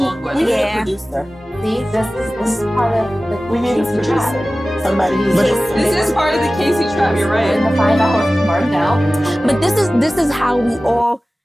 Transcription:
0.00 C2 C3 C4 D#4 G4 C5
1.10 F3 F4 F5
1.33 G#4
1.52 G1 G3 G4 G5
1.73 G#1 G#3 G#4 G#5
1.94 A#1 A#3 G4 A#4 A#5
2.15 C2 C4 C5 C6
2.35 A#1 A#3 A#4 A#5
2.57 G#1 G#3 F4 G#4 G#5
2.99 G1 G3 G4 G5
3.20 F1 F3 F4 F5
3.61 G#1 G#3 G#4 G#5
3.82 G#1 C4 D#4 C5 G#6
4.04 A#3 A#4 A#5
4.24 C4 C5 C6
4.45 D#2 C#4 G#4 C#5 C#6
4.65 D#4 D#5 D#6
4.86 C#4 C#5 C#6
5.07 C2 C4 C5 C6
5.49 A#3 A#4 A#5
5.69 C2 G#3 G#4 G#5
6.31 F2 A#3 C4 D4 A#4 D5 A#5 G#6
6.51 G#4 G#5
6.55 G#3
6.93 F2 G4
7.14 F4
7.35 C4
7.54 F#2 C4 C5 C6 A6
7.76 D4 D5 D6
7.97 E4 E5 E6
8.17 F#2 D4 D5 D6
8.59 D3 D4 D5
8.79 G2 B3 D4 D5 G6
9.00 D#3 D#4 D#5
9.23 F3 F4 F5
9.43 G#1 G3 C4 D#4 G4 C5 G5 D#6
9.64 G#3 G#4 G#5
9.76 F6
9.86 F3 F4 F5
10.08 G1 G3 B3 D4 G4 D5 G5 G6
10.73 D2

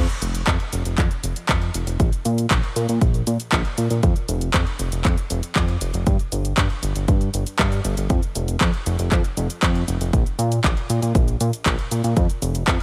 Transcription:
0.09 closed hi-hat, cabasa
0.22 F1, closed hi-hat, cabasa
0.35 closed hi-hat, cabasa
0.47 F2, kick, clap, closed hi-hat, cabasa
0.60 closed hi-hat
0.73 F1, closed hi-hat, cabasa
0.85 F1, closed hi-hat, cabasa
0.98 F2, kick, clap, closed hi-hat, cabasa
1.11 closed hi-hat, cabasa
1.23 F1, closed hi-hat, cabasa
1.36 closed hi-hat, cabasa
1.49 F2, kick, clap, closed hi-hat, cabasa
1.62 closed hi-hat
1.74 F1, closed hi-hat, cabasa
1.87 F1, closed hi-hat, cabasa
2.00 A#1, kick, closed hi-hat, cabasa
2.13 closed hi-hat, cabasa
2.25 A#2, closed hi-hat, cabasa
2.38 closed hi-hat, cabasa
2.51 A#1, kick, clap, closed hi-hat, cabasa
2.63 closed hi-hat
2.76 A#2, closed hi-hat, cabasa
2.89 A#2, closed hi-hat, cabasa
3.01 A#1, kick, closed hi-hat, cabasa
3.14 closed hi-hat, cabasa
3.27 A#2, closed hi-hat, cabasa
3.40 closed hi-hat, cabasa
3.52 A#1, kick, clap, closed hi-hat, cabasa
3.65 closed hi-hat
3.78 A#2, closed hi-hat, cabasa
3.90 A#2, closed hi-hat, cabasa
4.03 F2, kick, closed hi-hat, cabasa
4.16 closed hi-hat, cabasa
4.29 F1, closed hi-hat, cabasa
4.41 closed hi-hat, cabasa
4.54 F2, kick, clap, closed hi-hat, cabasa
4.67 closed hi-hat
4.79 F1, closed hi-hat, cabasa
4.92 F1, closed hi-hat, cabasa
5.05 F2, kick, clap, closed hi-hat, cabasa
5.18 closed hi-hat, cabasa
5.30 F1, closed hi-hat, cabasa
5.43 closed hi-hat, cabasa
5.56 F2, kick, clap, closed hi-hat, cabasa
5.68 closed hi-hat
5.81 F1, closed hi-hat, cabasa
5.94 F1, closed hi-hat, cabasa
6.07 G2, kick, closed hi-hat, cabasa
6.19 closed hi-hat, cabasa
6.32 G1, closed hi-hat, cabasa
6.45 closed hi-hat, cabasa
6.57 G2, kick, clap, closed hi-hat, cabasa
6.70 closed hi-hat
6.83 G1, closed hi-hat, cabasa
6.96 G1, closed hi-hat, cabasa
7.08 G2, kick, closed hi-hat, cabasa
7.21 closed hi-hat, cabasa
7.34 G1, closed hi-hat, cabasa
7.46 closed hi-hat, cabasa
7.59 G2, kick, clap, closed hi-hat, cabasa
7.72 closed hi-hat, cabasa
7.85 G1, closed hi-hat, cabasa
7.97 G1, closed hi-hat, cabasa
8.10 F2, kick, closed hi-hat, cabasa
8.23 closed hi-hat, cabasa
8.35 F1, closed hi-hat, cabasa
8.48 closed hi-hat, cabasa
8.61 F2, kick, clap, closed hi-hat, cabasa
8.74 closed hi-hat
8.86 F1, closed hi-hat, cabasa
8.99 F1, closed hi-hat, cabasa
9.12 F2, kick, clap, closed hi-hat, cabasa
9.24 closed hi-hat, cabasa
9.37 F1, closed hi-hat, cabasa
9.50 closed hi-hat, cabasa
9.62 F2, kick, clap, closed hi-hat, cabasa
9.75 closed hi-hat
9.88 F1, closed hi-hat, cabasa
10.01 F1, closed hi-hat, cabasa
10.13 A#1, kick, closed hi-hat, cabasa
10.26 closed hi-hat, cabasa
10.39 A#2, closed hi-hat, cabasa
10.52 closed hi-hat, cabasa
10.64 A#1, kick, clap, closed hi-hat, cabasa
10.77 closed hi-hat
10.90 A#2, closed hi-hat, cabasa
11.02 A#2, closed hi-hat, cabasa
11.15 A#1, kick, closed hi-hat, cabasa
11.28 closed hi-hat, cabasa
11.41 A#2, closed hi-hat, cabasa
11.53 closed hi-hat, cabasa
11.66 A#1, kick, clap, closed hi-hat, cabasa
11.79 closed hi-hat
11.91 A#2, closed hi-hat, cabasa
12.04 A#2, closed hi-hat, cabasa
12.17 F2, kick, closed hi-hat, cabasa
12.30 closed hi-hat, cabasa
12.42 F1, closed hi-hat, cabasa
12.55 closed hi-hat, cabasa
12.68 F2, kick, clap, closed hi-hat, cabasa

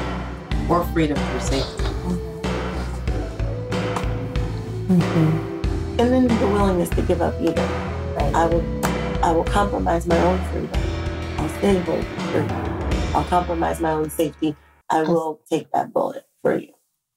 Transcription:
Already playing: B1
0.47 B1 D#3 A3 F#5
0.51 D4 G5, kick, open hi-hat
0.80 B1 G5
0.98 D5
1.12 B1 B4, snare, open hi-hat
1.27 D5
1.44 B4, kick
1.59 A4
1.77 B1 G4, kick, open hi-hat
1.91 A4
2.10 A4
2.43 B1, snare, open hi-hat
2.74 B1
3.07 A1 F#5, kick, open hi-hat
3.22 E5
3.38 A1 C#5, kick
3.49 A#4
3.53 B4
3.70 A1, snare, open hi-hat
4.01 A1 C#3 G3 C4, kick
4.36 A1, kick, open hi-hat
4.53 A4
4.67 A1 F#4
4.99 A1 E4 G4, snare, open hi-hat
5.64 E1 G3 G#3 D4, kick, open hi-hat
5.94 E1
6.26 E1, snare, open hi-hat
6.60 kick
6.92 E1, kick, open hi-hat
7.22 B4 D#5 E5
7.55 E1 B4, snare, open hi-hat
7.60 E5
7.87 E1 G#4
7.92 C#5
8.19 B1 D#3 A3 D4 A4 C#5, kick, open hi-hat
8.51 B1 B4, kick
8.82 B1, snare, open hi-hat
9.15 B1, kick
9.46 B1, kick, open hi-hat
9.79 B1
10.10 D#2, snare, open hi-hat
10.74 E1 G#3 E4 F#4 D5, kick, crash
11.06 kick, crash
11.22 crash
11.38 kick, crash
11.55 crash
11.70 kick, crash
11.86 crash
12.02 kick, crash
12.18 snare
12.33 high tom
12.49 mid tom
12.65 mid tom
12.81 floor tom
12.91 E1 G#3 E4 F#4 D5, kick, snare, crash

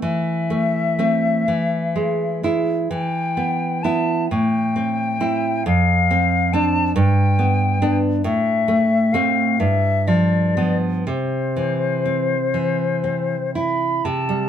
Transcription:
0.02 E3 E5
0.50 A3
0.99 A3 C4
1.48 E3
1.96 G#3
2.43 G#3 E4
2.91 E3 G5
3.37 B3
3.83 B3 E4 A5
4.30 A2 G5
4.76 C4
5.20 C4 E4
5.66 F2 F5
6.11 C4
6.53 C4 D4 A5
6.96 G2 G5
7.39 B3
7.82 B3 D4
8.24 A2 E5
8.68 A3
9.13 A3 C4 F5
9.60 G2 E5
10.07 F3 D5
10.57 F3 B3
11.07 C3 C5
11.56 E3
12.06 C4
12.54 E3
13.04 C4
13.55 E4 B5
14.05 C3 A5
14.29 G3

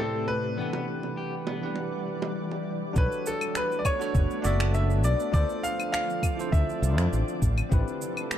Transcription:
Already playing: A2 C3 A3 C4 E4 G4 A4 B4 D5
0.00 C4
0.28 B4, high bongo
0.57 E3 G3 B3 D4 G4 D5 F#5
0.61 B4
0.73 high bongo
1.03 high bongo
1.17 G4
1.47 B3, high bongo
1.62 E3 D4 G4 B4 F#5
1.76 high bongo
2.22 high bongo
2.51 high bongo
2.93 B1 A3 B3 D4 F#4 A4, kick, cabasa
2.97 B4 C#5
3.12 cabasa
3.26 A4, cabasa
3.41 cabasa, claves
3.55 B4, finger snap, cabasa
3.72 cabasa
3.79 D5
3.85 C#5, kick, cabasa, claves
4.00 D4 F#4 A4 C#5, cabasa
4.15 F#1, kick, cabasa
4.31 cabasa
4.42 F#1 D4 F#4 A4 D5, cabasa
4.46 E5
4.60 finger snap, cabasa
4.74 E5, cabasa
4.90 cabasa
5.04 B1 D5, cabasa
5.20 cabasa
5.32 D2 D3 F3 C4 D4 F4 A4 C5 D5, kick, cabasa
5.49 cabasa
5.63 F5, cabasa
5.80 cabasa, claves
5.92 F5, finger snap, cabasa
6.10 cabasa
6.23 kick, cabasa, claves
6.37 E4 F4 A4, cabasa
6.41 C5
6.52 D2 E5, kick, cabasa
6.69 cabasa
6.82 C2, cabasa
6.98 F2, finger snap, cabasa
7.13 A1, cabasa
7.28 cabasa
7.42 A1 C3 A3 G4 A4, kick, cabasa
7.58 cabasa, claves
7.69 A1 C4 E4 G4 B4, kick, cabasa
7.88 cabasa
8.02 cabasa
8.17 cabasa, claves
8.31 finger snap, cabasa

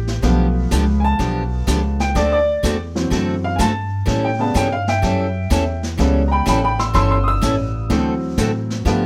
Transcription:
Already playing: A1 G4
0.07 snare
0.22 B1 D3 F3 A3 B3 D4 G4, brush sweep, kick, snare
0.71 C#2 D3 F3 B3 D4 G4, kick, snare, hi-hat pedal
1.00 G#5
1.04 A5
1.19 B1 D3 F3 B3 D4 G4, brush sweep, kick, snare
1.67 C#2 D3 F3 B3 D4 G4, kick, snare, hi-hat pedal
2.00 G5, snare
2.15 D2 D3 A3 C4 F#4 A4 D5, brush sweep, kick, snare
2.32 D5
2.63 E2 D3 A3 C4 F#4 A4, kick, snare, hi-hat pedal
2.95 E3 F#3 C4, snare
3.10 F#2 D3 A3 C4 F#4 A4, brush sweep, kick, snare
3.44 F5
3.56 G2 D3 A3 C4 F#4 A4 G#5, kick, snare, hi-hat pedal
3.61 A5
4.06 A2 E3 G3 C#4 E4 A4, brush sweep, kick, snare
4.25 G5
4.39 C#3 G3 B3 A5
4.54 G2 E3 G3 C#4 E4 A4 G5, kick, snare, hi-hat pedal
4.72 F5
4.88 E5 G5, snare
5.02 F#2 E3 G3 C#4 E4 A4, brush sweep, kick, snare
5.50 E2 E3 G3 C#4 E4 A4, kick, snare, hi-hat pedal
5.83 snare
5.98 C#2 C#3 E3 G3 B3 C#4 E4 A4, brush sweep, kick, snare
6.28 G5 A#5
6.32 B5
6.46 A1 E3 G3 C#4 E4 A4 G5 B5, kick, snare, hi-hat pedal
6.64 G5 B5
6.79 C6 E6, snare
6.94 G1 E3 G3 C#4 E4 A4 C6 E6, brush sweep, kick, snare
7.11 C6 E6
7.24 D#6
7.28 E6
7.42 A1 E3 G3 C#4 E4 A4, kick, snare, hi-hat pedal
7.89 D2 D3 E3 F#3 A3 C4 F#4 A4, brush sweep, kick, snare
8.38 A2 D3 A3 C4 F#4 A4, kick, snare, hi-hat pedal
8.70 snare
8.85 G2 D3 F3 A3 B3 D4 G4, brush sweep, kick, snare

